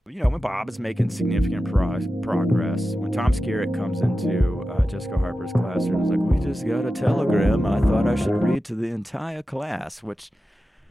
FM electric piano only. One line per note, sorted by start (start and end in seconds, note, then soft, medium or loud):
1.19 1.71 F3 medium
1.19 1.71 A#3 medium
1.19 1.71 C4 medium
1.19 1.71 D#4 medium
1.74 2.03 F3 medium
1.74 2.03 A#3 medium
1.74 2.03 C4 medium
1.74 2.03 D#4 medium
2.32 4.18 F3 medium
2.32 4.18 A#3 medium
2.32 4.19 C4 medium
2.32 4.19 D#4 medium
4.23 4.39 F3 medium
4.23 4.39 A#3 medium
4.23 4.39 C4 medium
4.23 4.39 D#4 medium
5.74 5.88 F3 medium
5.74 5.89 A#3 medium
5.74 5.89 C4 medium
5.74 5.89 D#4 medium
5.91 7.21 F3 medium
5.91 7.22 G#3 medium
5.91 7.23 C4 medium
5.91 7.23 D#4 loud
7.27 7.78 F3 medium
7.27 7.78 G#3 medium
7.27 7.79 C4 medium
7.27 7.79 D#4 medium
7.82 8.10 F3 medium
7.82 8.11 G#3 medium
7.82 8.11 C4 medium
7.82 8.11 D#4 medium
8.40 8.55 F3 medium
8.40 8.55 G#3 medium
8.40 8.55 C4 medium
8.40 8.55 D#4 loud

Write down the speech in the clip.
You know, when Bob is making significant pro- progress, when Tom Skerritt comes into uh, Jessica Harper's classroom, is like, "We just got a telegram. I thought I should read to the entire class." Which